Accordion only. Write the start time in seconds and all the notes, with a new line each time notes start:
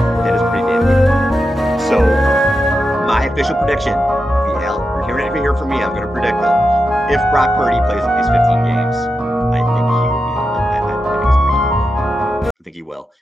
0.13 A#3
0.82 C4
1.07 C#4
1.30 D#4
1.55 D#4
1.77 D#4
1.99 C#4
3.39 F5
3.45 F#5
3.51 F5
3.62 C#5
3.85 F5
4.08 C#5 D#5
4.19 D#5
4.29 C#5
4.54 C5
4.78 A#4
4.93 C#5
5.01 C5
6.18 G#5
6.42 F5
6.91 G#5
7.13 F#5
7.60 F5
7.82 D#5
8.07 F#5
8.28 F5
8.54 D#5
8.75 F#5
9.60 C6
9.68 A#5
9.88 C6
10.10 A#5
10.57 G#5
11.25 C#6
11.49 C6
11.71 A#5
11.94 G#5
12.43 A#3